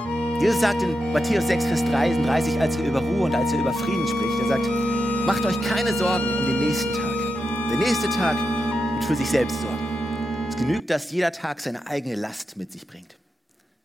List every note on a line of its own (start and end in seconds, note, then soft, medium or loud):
0.07 3.72 D#2 medium
0.07 0.99 A#3 medium
0.07 0.99 A#4 medium
0.07 1.03 A#5 loud
1.01 3.72 A#3 loud
1.01 3.72 A#4 medium
1.01 2.84 F#5 loud
3.29 3.77 A#5 loud
3.74 7.35 C#2 loud
3.74 5.57 A#3 loud
3.74 5.56 A#4 medium
3.74 4.69 C#6 loud
4.70 5.62 D#6 loud
5.60 7.35 A#3 medium
5.60 7.35 A#4 loud
5.60 6.96 F6 loud
6.94 7.40 D#6 loud
7.38 10.80 D2 medium
7.38 9.14 A#3 loud
7.38 9.14 G#4 loud
7.38 8.73 D6 loud
8.72 9.17 A#5 loud
9.18 10.80 A#3 medium
9.18 10.80 G#4 medium
9.18 10.09 D6 medium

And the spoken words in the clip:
Jesus sagt in Matthäus 6, Vers 33, als er über Ruhe und als er über Frieden spricht, er sagt, macht euch keine Sorgen um den nächsten Tag. Der nächste Tag wird für sich selbst sorgen. Es genügt, dass jeder Tag seine eigene Last mit sich bringt.